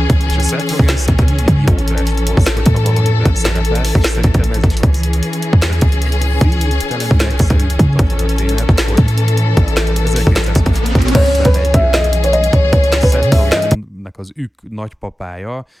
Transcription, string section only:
0, 0, Header, 1, 2, 480
1, 0, Start_track
1, 0, Key_signature, 4, "minor"
1, 0, Tempo, 394737
1, 118, Time_signature, 4, 2, 24, 8
1, 16725, End_track
2, 0, Start_track
2, 0, Title_t, "String section"
2, 0, Program_c, 0, 48
2, 0, Note_on_c, 0, 52, 86
2, 0, Note_on_c, 0, 61, 77
2, 0, Note_on_c, 0, 68, 90
2, 1990, Note_off_c, 0, 52, 0
2, 2000, Note_off_c, 0, 68, 0
2, 2036, Note_on_c, 0, 52, 84
2, 2036, Note_on_c, 0, 69, 92
2, 5830, Note_off_c, 0, 61, 0
2, 5838, Note_off_c, 0, 69, 0
2, 5877, Note_on_c, 0, 61, 75
2, 5877, Note_on_c, 0, 68, 91
2, 9668, Note_off_c, 0, 52, 0
2, 9679, Note_off_c, 0, 68, 0
2, 9718, Note_on_c, 0, 52, 85
2, 9718, Note_on_c, 0, 69, 90
2, 13509, Note_off_c, 0, 61, 0
2, 13519, Note_off_c, 0, 52, 0
2, 13519, Note_off_c, 0, 69, 0
2, 13557, Note_on_c, 0, 52, 84
2, 13557, Note_on_c, 0, 61, 78
2, 13557, Note_on_c, 0, 68, 93
2, 16725, Note_off_c, 0, 52, 0
2, 16725, Note_off_c, 0, 61, 0
2, 16725, Note_off_c, 0, 68, 0
2, 16725, End_track
0, 0, End_of_file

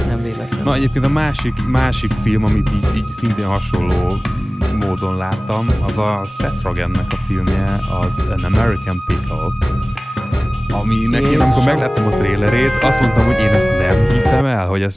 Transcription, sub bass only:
0, 0, Header, 1, 2, 480
1, 0, Start_track
1, 0, Tempo, 714286
1, 1898, Time_signature, 4, 2, 24, 8
1, 9686, End_track
2, 0, Start_track
2, 0, Title_t, "Sub bass"
2, 0, Program_c, 0, 38
2, 0, Note_on_c, 0, 27, 103
2, 83, Note_off_c, 0, 27, 0
2, 455, Note_on_c, 0, 27, 73
2, 899, Note_off_c, 0, 27, 0
2, 932, Note_on_c, 0, 27, 91
2, 1617, Note_off_c, 0, 27, 0
2, 1654, Note_on_c, 0, 30, 91
2, 1849, Note_off_c, 0, 30, 0
2, 1900, Note_on_c, 0, 27, 97
2, 2004, Note_off_c, 0, 27, 0
2, 2377, Note_on_c, 0, 27, 78
2, 2820, Note_off_c, 0, 27, 0
2, 2862, Note_on_c, 0, 27, 90
2, 2964, Note_off_c, 0, 27, 0
2, 3819, Note_on_c, 0, 27, 100
2, 3923, Note_off_c, 0, 27, 0
2, 4301, Note_on_c, 0, 27, 79
2, 4742, Note_off_c, 0, 27, 0
2, 4777, Note_on_c, 0, 27, 89
2, 5460, Note_off_c, 0, 27, 0
2, 5498, Note_on_c, 0, 27, 84
2, 5691, Note_off_c, 0, 27, 0
2, 5735, Note_on_c, 0, 27, 95
2, 5841, Note_off_c, 0, 27, 0
2, 6219, Note_on_c, 0, 27, 78
2, 6661, Note_off_c, 0, 27, 0
2, 6937, Note_on_c, 0, 27, 96
2, 7620, Note_off_c, 0, 27, 0
2, 7660, Note_on_c, 0, 27, 102
2, 7763, Note_off_c, 0, 27, 0
2, 8134, Note_on_c, 0, 27, 81
2, 8578, Note_off_c, 0, 27, 0
2, 8616, Note_on_c, 0, 27, 98
2, 9299, Note_off_c, 0, 27, 0
2, 9338, Note_on_c, 0, 30, 89
2, 9531, Note_off_c, 0, 30, 0
2, 9578, Note_on_c, 0, 27, 96
2, 9682, Note_off_c, 0, 27, 0
2, 9686, End_track
0, 0, End_of_file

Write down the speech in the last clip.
Nem véletlenül. Na egyébként a másik, másik film, amit így, így szintén hasonló módon láttam, az a Seth Rogennek a filmje, az An American Pickle aminek Jézusom. én amikor megláttam a trélerét, azt mondtam, hogy én ezt nem hiszem el, hogy ezt